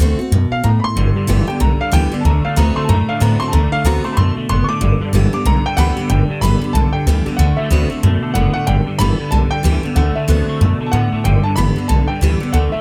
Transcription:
0.00 D2 D3 A3 C4 F#4
0.19 C4 F#4, muted upright bass stroke
0.31 F#2 B2
0.51 F5, muted upright bass stroke
0.64 A2 A#5
0.80 B5, muted upright bass stroke
0.84 C6
0.96 G1 G2 D3
1.16 G2 D3, muted upright bass stroke
1.27 G1 G2 D3 E3 G3 B3 G4
1.47 G2 D3 B3 G4 G5
1.60 B1 G2 D3 A#5
1.80 G2 D3 F5, muted upright bass stroke
1.91 D2 G2 D3 E3 G3 B3 G4 G5
2.12 G2 D3 B3 G4
2.21 D2 D3 A5
2.25 D3 A3 A#5
2.44 D3 A3 F5, muted upright bass stroke
2.56 D2 D3 A3 B3 C4 F#4 A#5
2.76 D3 A3 C6
2.85 A5
2.89 F#2 A2 D3 A3 A#5
3.08 D3 A3 F5, muted upright bass stroke
3.20 A2 D3 A3 B3 C4 F#4 A#5
3.40 D3 A3 C4 F#4 C6, muted upright bass stroke
3.48 A5
3.52 D2 D3 A3 A#5
3.72 D3 A3 F5
3.84 D2 D3 A3 B3 C4 F#4 A#5
4.04 D3 A3 C4 F#4 C6, muted upright bass stroke
4.13 B5
4.17 F#2 B2 D3 A3 C6
4.36 D3 A3, muted upright bass stroke
4.49 F#1 A2 D3 B3 C6
4.64 C#6
4.68 D3 A3 D6
4.81 G1 G2 D3
5.00 G2 D3, muted upright bass stroke
5.13 G1 G2 D3 E3 G3 B3 G4
5.33 G2 D3 B3 G4 D6
5.45 B1 G2 D3 A#5
5.65 G2 D3 G5
5.77 D2 G2 D3 E3 G3 B3 G4 F#5 G5 B5
5.97 G2 D3 B3 G4
6.09 G1 G2 D3 G5
6.29 G2 D3, muted upright bass stroke
6.41 G1 G2 D3 E3 G3 B3 G4 B5
6.61 G2 D3 B3 G4, muted upright bass stroke
6.73 B1 G2 D3 A5
6.93 G2 D3 G5, muted upright bass stroke
7.06 D2 G2 D3 E3 G3 B3 G4
7.25 G2 D3 B3 G4, muted upright bass stroke
7.37 D2 D3 A3 F#5
7.57 D3 A3 E5, muted upright bass stroke
7.70 D2 D3 A3 B3 C4 F#4
7.90 D3 A3 C4 F#4, muted upright bass stroke
8.03 F#2 B2 D3 A3
8.22 D3 A3, muted upright bass stroke
8.34 F#1 A2 D3 B3 F#5
8.54 D3 A3 F#5
8.67 G1 G2 D3 G5
8.86 G2 D3, muted upright bass stroke
8.99 G1 G2 D3 E3 G3 B3 G4 B5
9.19 G2 D3, muted upright bass stroke
9.31 B1 G2 D3 A5
9.51 G2 D3 G5, muted upright bass stroke
9.63 D2 G2 D3 E3 G3 B3 G4
9.83 G2 D3 B3 G4
9.95 D2 D3 A3 F#5
10.16 D3 A3 E5, muted upright bass stroke
10.28 D2 D3 A3 B3 C4 F#4
10.47 D3 A3, muted upright bass stroke
10.61 F#2 B2 D3 A3
10.80 D3 A3, muted upright bass stroke
10.86 A5
10.92 A2 D3 B3 F#5
11.12 D3 A3, muted upright bass stroke
11.24 G1 G2 D3 G5
11.44 G2 D3 A5, muted upright bass stroke
11.56 G1 G2 D3 E3 G3 B3 G4 B5
11.76 G2 D3 B3 G4, muted upright bass stroke
11.88 B1 G2 D3 A5
12.08 G2 D3 G5, muted upright bass stroke
12.21 D2 G2 D3 E3 G3 B3 G4
12.40 G2 D3 B3 G4
12.53 D2 D3 A3 F#5
12.72 D3 A3 E5, muted upright bass stroke

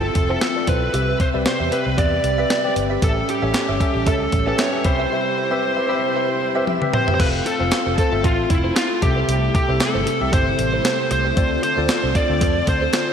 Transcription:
Already playing: F3 C4 F4 A4 C5 E5 G5
0.03 muted clean electric guitar stroke
0.15 F1, muted clean electric guitar stroke, kick, closed hi-hat
0.29 C4 E4 F4 A4 C5 E5
0.41 muted clean electric guitar stroke, snare, closed hi-hat
0.55 C4 F4 A4 D5, muted clean electric guitar stroke
0.67 B1 E4 A4 B4 C5, kick, closed hi-hat
0.82 muted clean electric guitar stroke
0.93 C2 C3 G3 C4 G4 B4 E5, closed hi-hat
1.08 muted clean electric guitar stroke
1.20 C5, muted clean electric guitar stroke, kick, closed hi-hat
1.33 C2 C4 G4 B4 D5 E5
1.46 C5, muted clean electric guitar stroke, snare, closed hi-hat
1.60 E2 G4 B4 E5
1.71 C4 G4 B4 E5, closed hi-hat
1.86 C2
1.97 E2 G4 B4 D5 E5, kick, closed hi-hat
2.12 muted clean electric guitar stroke
2.24 C2, muted clean electric guitar stroke, closed hi-hat
2.38 C4 G4 B4 E5
2.50 G4 B4 E5, snare, closed hi-hat
2.64 C4 G4 B4 D5, muted clean electric guitar stroke
2.76 G1, muted clean electric guitar stroke, closed hi-hat
2.90 G4 B4 E5
3.02 A1 A2 A3 C#4 G4 A4 C#5 E5, kick, closed hi-hat
3.16 muted clean electric guitar stroke
3.28 G4, muted clean electric guitar stroke, closed hi-hat
3.42 A1 C#4 G4 A4 C#5 E5
3.54 muted clean electric guitar stroke, snare, clap, closed hi-hat
3.68 G1 G4 C#5 E5
3.80 C#4 G4 A4 C#5 E5, kick, closed hi-hat
3.95 A1, muted clean electric guitar stroke
4.06 C#2 G4 A4 C#5 E5, kick, closed hi-hat
4.21 muted clean electric guitar stroke
4.32 A1, muted clean electric guitar stroke, kick, closed hi-hat
4.47 C#4 G4 A4 B4 C#5 E5
4.58 G4 C#5 E5, snare, clap, closed hi-hat
4.72 C#4 G4 A4 E5, muted clean electric guitar stroke
4.84 C2 C3 C4 E4 G4 C5 E5 B5, muted clean electric guitar stroke, kick, closed hi-hat
4.99 G4 B4 E5
5.11 G4 B4 E5
5.25 muted clean electric guitar stroke
5.37 muted clean electric guitar stroke
5.50 C4 G4 B4 E5
5.63 muted clean electric guitar stroke
5.77 G4 B4 E5
5.88 C4 G4 B4 E5 B5
6.03 muted clean electric guitar stroke
6.15 G4 B4 E5
6.29 muted clean electric guitar stroke
6.41 muted clean electric guitar stroke
6.55 C4 G4 B4 E5
6.67 G4 B4 E5, high tom
6.81 C4 G4 B4 E5, muted clean electric guitar stroke, mid tom
6.93 C5, muted clean electric guitar stroke, mid tom
7.07 G4 B4 E5, floor tom
7.14 C5
7.19 F1 A3 C4 F4 A4 B4 C5 F5, kick, closed hi-hat, crash
7.34 muted clean electric guitar stroke
7.46 A4, muted clean electric guitar stroke, closed hi-hat
7.59 F1 C4 F4 A4 C5 F5
7.72 muted clean electric guitar stroke, snare, clap, closed hi-hat
7.86 F1 F4 A4 C5
7.98 F4 A4 C5, kick, closed hi-hat
8.11 G1 C4 F4 A4 E5, muted clean electric guitar stroke
8.24 A1 F4 A4 C5, kick, closed hi-hat
8.38 muted clean electric guitar stroke
8.50 F1 E4, muted clean electric guitar stroke, kick, closed hi-hat
8.64 F4 A4 C5
8.76 F4 A4 C5, snare, clap, closed hi-hat
8.90 muted clean electric guitar stroke
9.02 C2 C3 G3 C4 E4 G4 A4 E5, muted clean electric guitar stroke, kick, closed hi-hat
9.16 E4 A4 C5
9.28 C2 E4 A4 C5, closed hi-hat
9.42 muted clean electric guitar stroke
9.54 G4, muted clean electric guitar stroke, kick, closed hi-hat
9.68 C2 C4 E4 G4 A4 C5 E5
9.80 A4, muted clean electric guitar stroke, snare, clap, closed hi-hat
9.94 G1 E4 A4 C5
10.06 E4 A4 C5, closed hi-hat
10.20 C2 C4 G4 A4 E5, muted clean electric guitar stroke
10.32 G1 E4 A4 C5, kick, closed hi-hat
10.46 muted clean electric guitar stroke
10.58 A1, muted clean electric guitar stroke, closed hi-hat
10.73 E4 A4 C5
10.84 E4 A4 C5, snare, clap, closed hi-hat
10.99 muted clean electric guitar stroke
11.11 C2 C5, muted clean electric guitar stroke, closed hi-hat
11.25 E4 A4 C5
11.36 D2 D3 C4 F4 A4 C5 D5, kick, closed hi-hat
11.51 muted clean electric guitar stroke
11.62 C5, muted clean electric guitar stroke, closed hi-hat
11.77 D2 C4 F4 A4 C5 D5
11.89 snare, clap, closed hi-hat
12.03 C2 F4 A4 C5
12.15 F4 A4 C5 D5, kick, closed hi-hat
12.29 D2 C4 F4 A4 D5, muted clean electric guitar stroke
12.41 F2 F4 A4 C5, kick, closed hi-hat
12.55 muted clean electric guitar stroke
12.67 D2 C5, muted clean electric guitar stroke, kick, closed hi-hat
12.81 F4 A4 C5
12.93 F4 A4 C5, snare, clap, closed hi-hat
13.07 muted clean electric guitar stroke

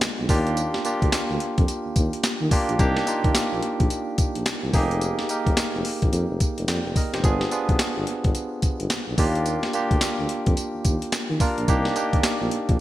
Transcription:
Already playing: G#3 B3 D4 F4 G4
0.01 B1, snare, clap, closed hi-hat, tambourine
0.19 B1
0.29 D#2 A#3 D4 F4 G4, kick, open hi-hat, tambourine
0.47 closed hi-hat
0.57 closed hi-hat, tambourine
0.74 snare
0.85 A#3 D4 F4 G4, closed hi-hat, tambourine
1.02 D2, kick, closed hi-hat
1.12 D2, snare, clap, closed hi-hat, tambourine
1.30 D2
1.40 closed hi-hat
1.58 F2, kick, closed hi-hat
1.68 closed hi-hat, tambourine
1.86 D#2
1.96 D#2, kick, closed hi-hat, tambourine
2.13 closed hi-hat
2.23 snare, clap, closed hi-hat, tambourine
2.41 D#3
2.51 A#3 D4 F4 G4, kick, open hi-hat, tambourine
2.69 A#1, closed hi-hat
2.79 C2 A#3 D4 D#4 G4, kick, closed hi-hat, tambourine
2.97 snare
3.07 A#3 D4 D#4 F4, closed hi-hat, tambourine
3.24 D#2, kick, closed hi-hat
3.35 A#1, snare, clap, closed hi-hat, tambourine
3.52 A#1
3.63 closed hi-hat
3.80 A#1, kick, closed hi-hat
3.90 closed hi-hat, tambourine
4.18 A#1, kick, closed hi-hat, tambourine
4.35 A#1, closed hi-hat
4.46 C2, snare, clap, closed hi-hat, tambourine
4.63 C2
4.73 F1 A#3 D#4 G4 G#4, kick, open hi-hat, tambourine
4.91 closed hi-hat
5.01 closed hi-hat, tambourine
5.19 snare
5.29 A#3 D#4 G4 A#4, closed hi-hat, tambourine
5.47 F1, kick, closed hi-hat
5.57 F1, snare, clap, closed hi-hat, tambourine
5.75 F1
5.85 open hi-hat
6.02 A#1, kick, closed hi-hat
6.12 F2, closed hi-hat, tambourine
6.30 F1
6.40 kick, closed hi-hat, tambourine
6.58 F1, closed hi-hat
6.68 F2 D5 G5, snare, clap, closed hi-hat, tambourine
6.86 F1
6.96 A#4 D#5, kick, open hi-hat, tambourine
7.13 F1 G4 C5, snare, closed hi-hat
7.24 G1 B3 D4 F4 G#4, kick, closed hi-hat, tambourine
7.41 snare
7.51 B3 D4 F4 G#4, closed hi-hat, tambourine
7.69 B1, kick, closed hi-hat
7.79 G1, snare, clap, closed hi-hat, tambourine
7.97 G1
8.07 closed hi-hat
8.24 G1, kick, closed hi-hat
8.35 closed hi-hat, tambourine
8.62 G1, kick, closed hi-hat, tambourine
8.80 G1, closed hi-hat
8.90 B1, snare, clap, closed hi-hat, tambourine
9.08 B1
9.18 D#2 A#3 D4 F4 G4, kick, open hi-hat, tambourine
9.35 closed hi-hat
9.46 closed hi-hat, tambourine
9.63 snare
9.73 A#3 D4 F4 G4, closed hi-hat, tambourine
9.91 D2, kick, closed hi-hat
10.01 D2, snare, clap, closed hi-hat, tambourine
10.19 D2
10.29 closed hi-hat
10.46 F2, kick, closed hi-hat
10.57 closed hi-hat, tambourine
10.75 D#2
10.85 D#2, kick, closed hi-hat, tambourine
11.02 closed hi-hat
11.12 snare, clap, closed hi-hat, tambourine
11.30 D#3
11.40 A#3 D4 F4 A#4, kick, open hi-hat, tambourine
11.58 A#1, closed hi-hat
11.68 C2 A#3 D4 D#4 G4, kick, closed hi-hat, tambourine
11.85 snare
11.96 A#3 D4 D#4 G4, closed hi-hat, tambourine
12.13 D#2, kick, closed hi-hat
12.23 A#1, snare, clap, closed hi-hat, tambourine
12.41 A#1
12.51 closed hi-hat
12.69 A#1, kick, closed hi-hat

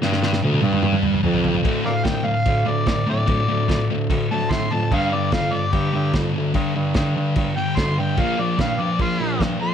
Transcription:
0.02 G2, snare
0.12 snare
0.23 snare
0.33 snare
0.43 D2, high tom
0.53 high tom
0.62 G2, high tom
0.73 mid tom
0.83 mid tom
0.93 mid tom
1.03 mid tom
1.14 mid tom
1.23 F2, mid tom
1.34 floor tom
1.44 floor tom
1.55 floor tom
1.63 D2 A2 D3, kick, crash
1.84 D2 A2 A#4 D5 F5
2.04 C2 D2 A2 G5, kick, snare, crash
2.25 D2 A2 F5
2.46 D2 A2, kick, crash
2.65 D2 A2 D5
2.86 C2 D2 A2, kick, snare, crash
3.07 D2 A2 D5
3.27 D2 A2, kick, crash
3.48 D2 A2
3.68 D2 A2, kick, snare, crash
3.90 D2 A2
4.10 D2 A2, kick, crash
4.31 D2 A2 A5
4.51 D2 A2 C6, kick, snare, crash
4.72 D2 F2 A2 A5
4.92 G2 D3 G3 F5, kick, crash
5.12 G2 D3 D5
5.32 F2 G2 D3 F5, kick, snare, crash
5.52 G2 D3 D5
5.73 G2 D3 G4, kick, crash
5.93 G2 D3
6.13 F2 G2 D3, kick, snare, crash
6.34 D2 G2 D3
6.54 G2 D3, kick, crash
6.75 G2 D3
6.94 G2 D3, kick, snare, crash
7.16 G2 D3
7.36 G2 D3, kick, crash
7.57 G2 D3 G5
7.77 D2 G2 D3 C6, kick, snare, crash
7.97 G2 D3 G5
8.17 A#1 A#2 F3 A#3 F5, kick, crash
8.38 A#1 A#2 F3 D5
8.58 G2 A#2 F3 F5, kick, snare, crash
8.80 A#2 F3 D5
8.99 A#1 A#2 F3 F4, kick, crash
9.20 A#1 A#2 F3
9.38 G2 A#2 F3, kick, snare, crash
9.59 F2 A#2 F3 C6

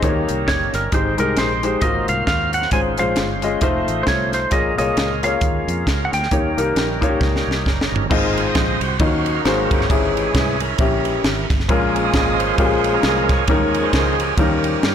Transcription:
0.02 D#2 D#3 G3 A#3 C#4 D#4 F4 A#4 C#5, kick, closed hi-hat
0.09 G4
0.29 C2, closed hi-hat
0.48 F#1 C#5, kick, snare, closed hi-hat
0.73 G1 A#4, snare, closed hi-hat
0.92 G#1 G#2 G#3 D#4 G4 C5, kick, closed hi-hat
1.18 C2 G#3 D#4 G4 A#4, closed hi-hat
1.37 A#1 C5, snare, closed hi-hat
1.63 G#3 D#4 G4 C5, closed hi-hat
1.81 G#1 G#2 F#3 A#3 C4 F4 F#4 A#4 C5 D#5 F5, kick, closed hi-hat
2.08 C2 F5, closed hi-hat
2.27 D#2 F5, kick, snare, closed hi-hat
2.53 F#5, closed hi-hat
2.62 snare
2.71 G#1 G#2 G#3 C#4 F4 C5 G#5, kick, closed hi-hat
2.98 A#1 G#3 C#4 F4 C5 F5, closed hi-hat
3.16 G1, snare, closed hi-hat
3.42 G#3 C#4 F4 D#5, closed hi-hat
3.61 F1 A3 D#4 F4 B4 C5, kick, closed hi-hat
3.69 C5
3.88 A1, closed hi-hat
4.03 C2 C5, kick, snare, closed hi-hat
4.08 C#5
4.32 C5, snare, closed hi-hat
4.50 A#1 A#2 G#3 A#3 C#4 F4 G#4 A#4 C#5 D#5, kick, closed hi-hat
4.77 C2 A#3 F4 G#4 C#5 D#5, closed hi-hat
4.97 C#2, snare, closed hi-hat
5.23 A#3 F4 G#4 C#5 F5, closed hi-hat
5.41 D#2, kick, closed hi-hat
5.68 F2, closed hi-hat
5.87 C#2, kick, snare, closed hi-hat
6.05 F#5
6.12 D2 G5, snare, closed hi-hat
6.23 snare
6.31 D#2 D#3 G3 A#3 C#4 D#4 G4 A#4 C#5, kick, closed hi-hat
6.57 C2 A#3 D#4 G4 A#4, closed hi-hat
6.76 A#1, snare, closed hi-hat
7.01 A#3 D#4 F4 C#5, kick, closed hi-hat
7.08 G4
7.21 C#2, kick, snare
7.36 snare
7.47 C2
7.51 snare
7.66 F#1, kick, snare
7.81 snare
7.92 G1, floor tom
8.09 G#1 G#2 A#3 C4 D#4 F4 G#4 D#5, kick, crash
8.38 ride
8.47 C5 D#5
8.55 A#1, kick, snare, ride
8.81 C2 F#4 C5, ride
8.99 D#2 D#3 F#3 C#4 D#4 F4 A#4 D#5 F5, kick, ride
9.06 F#4
9.26 ride
9.36 D#4 F#4 A#4
9.45 G#1 G#2 F#3 A#3 C4 D#4 F#4 G#4 C5, snare, ride
9.71 G1 C#4 E4 G4, kick, ride
9.81 snare
9.89 G#1 G#2 E3 G#3 C#4 E4 G#4, kick, ride
10.17 ride
10.26 C#4 E4 G#4
10.35 C2, kick, snare, ride
10.60 C#4 E4 A#4, ride
10.78 A#1 C#4 E4 G4, kick, ride
11.05 E3 G#3 C#4, ride
11.24 G#1, snare, ride
11.50 G1, kick, snare, ride
11.60 snare
11.68 A#1 A#2 G#3 A#3 C#4 F4 G#4 A#4, kick, ride
11.94 F3 G#3 A#3, ride
12.05 G#4 D#5
12.13 G#1, kick, snare, ride
12.38 F4 G#4 C5, ride
12.58 A#1 G#3 A#3 C#4 F4 G4, kick, ride
12.65 G#4
12.84 ride
12.94 C#4 F4 A#4
13.03 C2, snare, ride
13.29 G#4 A#4 C#5, kick, snare, ride
13.47 D#2 D#3 F3 G3 G#3 A#3 C#4 D#4 A#4, kick, ride
13.54 G#3
13.74 ride
13.85 G#4 C5
13.93 C#2, kick, snare, ride
14.20 C#4 G4 A#4, ride
14.37 D#2 D#3 F3 G3 A#3 C#4 D#4 A#4, kick, ride
14.64 ride
14.83 G2, snare, ride

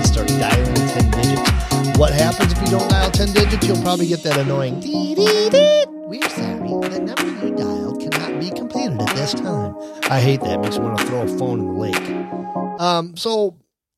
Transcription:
Already playing: B3 C#4 D#4 F#4 G#4 F5
0.04 C#2, kick, closed hi-hat, tambourine
0.17 closed hi-hat
0.28 C#3, open hi-hat, tambourine
0.41 muted fingered electric bass stroke, tambourine
0.52 C#2, kick, clap, closed hi-hat, tambourine
0.65 B3 C#4 D#4 F#4, closed hi-hat
0.76 C#3, cross-stick, open hi-hat, tambourine
0.89 B3 C#4 D#4 F4, closed hi-hat, tambourine
1.00 C#2, kick, closed hi-hat, tambourine
1.13 B3 C#4 D#4 F#4, cross-stick, closed hi-hat
1.23 C#3, open hi-hat, tambourine
1.36 B3 C#4 D#4 F#4, muted fingered electric bass stroke, closed hi-hat, tambourine
1.47 C#2, kick, clap, closed hi-hat, tambourine
1.60 closed hi-hat
1.71 C#3 B3 C#4 D#4 F#4, open hi-hat, tambourine
1.84 closed hi-hat, tambourine
1.95 A#1, kick, closed hi-hat, tambourine
2.08 closed hi-hat
2.18 A#2, open hi-hat, tambourine
2.32 muted fingered electric bass stroke, closed hi-hat, tambourine
2.42 A#1, kick, clap, closed hi-hat, tambourine
2.55 A#3 B3 D4 G#4, closed hi-hat
2.66 A#2, open hi-hat, tambourine
2.79 A#3 B3 D4 G#4, closed hi-hat, tambourine
2.90 A#1 A#3 B3 D4 A#4, kick, closed hi-hat, tambourine
3.03 cross-stick, clap, closed hi-hat
3.14 A#2, kick, open hi-hat, tambourine
3.27 muted fingered electric bass stroke, closed hi-hat, tambourine
3.37 A#1 A#3 B3 D4 G#4, kick, clap, closed hi-hat, tambourine
3.51 closed hi-hat
3.62 A#2 F#3 C#4 D#4 F4, open hi-hat, tambourine
3.75 closed hi-hat, tambourine
3.85 D#4 D#5, crash
4.33 clap
4.46 F#3 C#4 D#4 F4
4.70 F#3 C#4 D#4 F4
4.93 F#3 C#4 D#4 F4
5.17 F#3 C#4 D#4 F4
5.28 G#3 G#4, clap
5.52 F#3 C#4 D#4 F4
6.23 clap
6.36 F#3 A#3 C#4 D#4 F4 A#4
6.60 F#3 C#4 D#4 F4
6.71 F#3 C#4 D#4 F#4
6.84 clap
6.95 F#3 C#4 D#4 F4
7.18 F#3 C#4 D#4 F4, clap
7.42 B3 C#4 D#4 G#4
7.56 G#3 G#4
8.14 clap
8.27 B3 C#4 D#4 F#4
8.51 B3 C#4 D#4 F4
8.74 B3 C#4 D#4 F#4
8.98 B3 C#4 D#4 F#4
9.09 G#3 G#4, clap
9.33 B3 C#4 D#4 F#4
9.46 G#3 G#4
10.04 clap
10.17 B3 C#4 D#4 F#4
10.41 G#3 B3 C#4 D#4 F#4 G#4
10.52 B3 C#4 D#4 G#4
10.65 clap
10.75 B3 C#4 D#4 F#4
10.99 B3 C#4 D#4 F#4, clap
11.22 F#3 C#4 D#4 F#4
11.47 G#4 G#5
11.95 clap
12.07 F#3 C#4 D#4 F4
12.31 F#3 C#4 D#4 F4
12.55 F#3 C#4 D#4 F4

